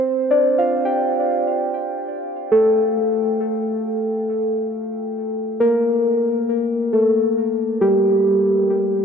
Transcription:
Already playing: C5
0.31 D5
0.58 F5
0.85 G5
2.52 A4
5.60 A#4
6.93 A4
7.81 G4

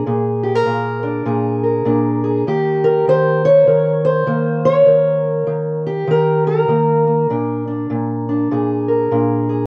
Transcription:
Already playing: A#4
0.06 A#2 G#4
0.43 G4
0.55 A#4
0.66 A#2
1.03 D4
1.26 A#2 G#4
1.63 A#4
1.85 A#2 D4
2.24 G#4
2.47 D#3 A#3 G4
2.84 A#4
3.07 D#3 C5
3.45 C#5
3.67 D#3 A#4
4.05 C5
4.26 D#3 A#3
4.65 C#5
4.86 D#3 A#4
5.47 D#3
5.87 G4
6.08 D#3 A#4
6.47 A#4
6.68 D#3 A#3
7.07 A#3
7.30 A#2 D4
7.67 D4
7.90 A#2
8.29 D4
8.51 A#2 G#4
8.88 A#4
9.11 A#2 D4
9.49 G#4

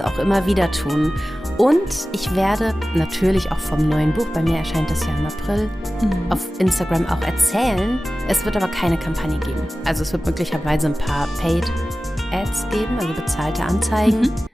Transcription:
Already playing: F3 A#3 C4 D#4 G4 A#4
0.04 F1 C4 D#4 G4 A#4 C5, kick, shaker
0.35 shaker
0.48 C2, shaker
0.61 D5, cross-stick, shaker
0.77 shaker
0.90 D#5, shaker
1.03 F1, shaker
1.16 kick, shaker
1.43 C2 C4 D#4 G4 A#4, shaker
1.59 shaker
1.72 cross-stick, shaker
1.85 F1, shaker
1.98 C4 D#4 G4 A#4, shaker
2.15 shaker
2.25 G1 G3 A#3 D4 F4 G4 A5, kick, shaker
2.55 shaker
2.67 D2, shaker
2.82 A#4, cross-stick, shaker
2.97 shaker
3.10 shaker
3.23 G1, shaker
3.36 D5, kick, shaker
3.62 G1 A#3 D4 F4 A4, shaker
3.79 shaker
3.92 C5, cross-stick, shaker
4.06 G1
4.20 shaker
4.34 shaker
4.44 G1 A#3 D4 F4 A4 D5, kick, shaker
4.74 C5, shaker
4.88 D2, shaker
5.02 D5, cross-stick, shaker
5.17 shaker
5.30 shaker
5.43 G1, shaker
5.57 kick, shaker
5.83 G1 A#3 D4 F4 A4, shaker
5.99 shaker
6.12 cross-stick, shaker
6.26 G1
6.40 shaker
6.54 shaker
6.65 F1 F3 A#3 C4 D#4 G4 A4, kick, shaker
6.95 shaker
7.08 C2, shaker
7.22 A#4, cross-stick, shaker
7.37 shaker
7.50 shaker
7.63 F1, shaker
7.77 D5, kick, shaker
8.03 F1 C4 D#4 G4 A#4 C5, shaker
8.19 shaker
8.32 A#4, cross-stick, shaker
8.46 F1
8.60 A#4, shaker
8.75 shaker
8.85 F1 C4 D#4 G4 A#4, kick, shaker
9.02 shaker
9.15 shaker
9.28 C2, shaker
9.42 cross-stick, shaker
9.57 shaker
9.70 shaker
9.84 F1, shaker
9.97 kick, shaker
10.23 C2 C4 D#4 G4 A#4, kick, shaker
10.40 shaker
10.52 cross-stick, shaker
10.66 F1, shaker
10.79 C4 D#4 G4 A#4, shaker
10.95 shaker
11.05 G1 G3 A#3 D4 F4 A4 D5, kick, open hi-hat, crash, shaker
11.21 open hi-hat
11.36 shaker
11.49 D2, open hi-hat, shaker
11.62 C5, cross-stick, open hi-hat, shaker
11.77 open hi-hat, shaker
11.90 kick, shaker
12.04 G1, open hi-hat, shaker
12.17 A#4, kick, open hi-hat, shaker
12.43 G1 A#3 D4 F4 A4, kick, shaker
12.60 shaker
12.72 G4, cross-stick, open hi-hat, shaker
12.86 G1
13.01 G4, shaker
13.15 shaker
13.25 G1 A#3 D4 F4 A4, kick, open hi-hat, shaker
13.41 open hi-hat
13.56 shaker
13.69 D2, open hi-hat, shaker
13.82 cross-stick, open hi-hat, shaker
13.96 open hi-hat, shaker
14.10 kick, shaker
14.24 G1, open hi-hat, shaker
14.37 kick, open hi-hat, shaker

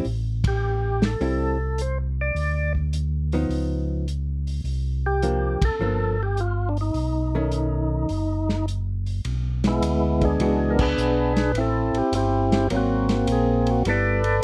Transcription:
0.05 A1, open hi-hat
0.44 G4, kick, ride
1.02 A4, snare, open hi-hat
1.20 C2 G3 C4 E4, open hi-hat
1.78 C5, closed hi-hat
2.21 D5
2.35 D2, open hi-hat
2.75 kick
2.93 closed hi-hat
3.32 F3 B3 D#4, open hi-hat
3.49 C#2, open hi-hat
4.08 closed hi-hat
4.47 open hi-hat
4.64 C2, open hi-hat
5.06 G4
5.22 F3 A#3 D4, closed hi-hat
5.61 C2 A4, kick, ride
5.79 G1 F3 A#3 D4
6.23 G4
6.37 F4, closed hi-hat
6.69 D4
6.77 open hi-hat
6.81 D#4
6.94 B1, open hi-hat
7.35 D#3 A3 C#4
7.52 closed hi-hat
8.09 F#1, open hi-hat
8.49 snare
8.68 closed hi-hat
9.06 open hi-hat
9.25 B1, ride
9.64 G#3 B3, snare, ride
9.68 E4
9.81 D2, hi-hat pedal, ride
10.21 B3 D4 G#4, kick, ride
10.39 C#2 E3 G#3 D4 F#4, ride
10.70 A#4
10.79 D4 G#4 B4, kick, crash
10.97 B1, hi-hat pedal
11.36 snare, ride
11.54 A1 C4 E4, ride
11.61 A4
11.93 A1, ride
11.97 G4
12.12 G1 C4 E4, hi-hat pedal, ride
12.17 G4
12.52 snare, ride
12.70 G#1 F#3 A#3 C4, ride
12.75 A#3 C4 F#4
13.09 snare, ride
13.27 A#1, hi-hat pedal, ride
13.32 G#4
13.67 ride
13.71 F#4
13.85 G1 G3 B3 E4 A4, ride
13.89 A4 B4 D5
14.24 ride

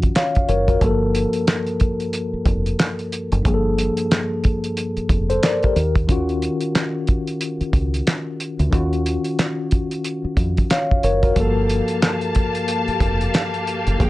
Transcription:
Already playing: D#3 C#4 F4 F#4
0.02 kick, closed hi-hat
0.15 C#5 F5, snare, clap, closed hi-hat
0.35 kick, closed hi-hat
0.49 F#1 A#4 C#5, closed hi-hat
0.68 F#4 A#4, kick, closed hi-hat
0.80 G1 G2 F3 A#3, kick, closed hi-hat
0.85 A4
1.15 closed hi-hat
1.33 closed hi-hat
1.47 snare, clap, closed hi-hat
1.67 closed hi-hat
1.80 kick, closed hi-hat
2.00 closed hi-hat
2.13 closed hi-hat
2.33 muted fingered electric bass stroke
2.45 F1, kick, closed hi-hat
2.66 closed hi-hat
2.79 snare, clap, closed hi-hat
2.99 closed hi-hat
3.12 closed hi-hat
3.32 F#1, closed hi-hat
3.43 G1 G2 F3 A#3, kick, closed hi-hat
3.48 G#4
3.54 A4
3.78 closed hi-hat
3.97 closed hi-hat
4.11 snare, clap, closed hi-hat
4.44 kick, closed hi-hat
4.64 closed hi-hat
4.77 closed hi-hat
4.97 muted fingered electric bass stroke, closed hi-hat
5.09 F1, kick, closed hi-hat
5.30 A4 C5, closed hi-hat
5.43 A#4 D5, snare, clap, closed hi-hat
5.63 G4 A#4, kick, closed hi-hat
5.76 D#2, closed hi-hat
5.95 kick, closed hi-hat
6.07 D#3 C#4 F4, kick, closed hi-hat
6.12 F#4
6.29 closed hi-hat
6.42 closed hi-hat
6.61 closed hi-hat
6.75 snare, clap, closed hi-hat
7.07 kick, closed hi-hat
7.27 closed hi-hat
7.41 closed hi-hat
7.61 muted fingered electric bass stroke, closed hi-hat
7.73 C#2, kick, closed hi-hat
7.94 closed hi-hat
8.07 snare, clap, closed hi-hat
8.40 closed hi-hat
8.59 D2, closed hi-hat
8.70 D#2 D#3 C#4 F4, kick, closed hi-hat
8.75 F#4
8.93 closed hi-hat
9.06 closed hi-hat
9.24 closed hi-hat
9.39 snare, clap, closed hi-hat
9.71 kick, closed hi-hat
9.91 closed hi-hat
10.04 closed hi-hat
10.24 muted fingered electric bass stroke
10.37 F2, kick, closed hi-hat
10.57 kick, closed hi-hat
10.70 C#5 F5, snare, clap, closed hi-hat
10.91 kick
11.03 F#1 A#4 C#5, closed hi-hat
11.23 F#4 A#4, kick, closed hi-hat
11.35 G1 G2 F3 A#3 G4 F5 A5, kick, closed hi-hat
11.40 A4
11.69 closed hi-hat
11.88 closed hi-hat
12.02 snare, clap, closed hi-hat
12.21 closed hi-hat
12.35 kick, closed hi-hat
12.55 closed hi-hat
12.68 closed hi-hat
12.88 muted fingered electric bass stroke, closed hi-hat
13.00 F1, kick, closed hi-hat
13.21 closed hi-hat
13.34 snare, clap, closed hi-hat
13.54 closed hi-hat
13.67 closed hi-hat
13.87 F#1, closed hi-hat
13.98 G1 G2 F3 A#3, kick, closed hi-hat
14.02 G#4 G5

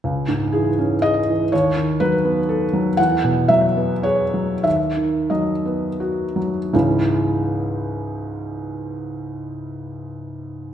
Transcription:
0.04 C#2
0.28 G#2
0.52 E3 G#4
0.79 C#4
1.02 G#4 D#5
1.28 E3
1.52 D#2 C#5
1.77 D#3
2.00 F#3 B4
2.24 B3
2.49 A4
2.73 F#3
2.97 E2 F#5
3.24 B2
3.48 F#3 E5
3.77 B3
4.03 G#4 C#5
4.34 F#3
4.63 D#2 E5
4.97 D#3
5.30 F#3 D#5
5.65 B3
6.00 F#4
6.36 F#3
6.73 C#2 G#2 E3 G#3 C#4 E4

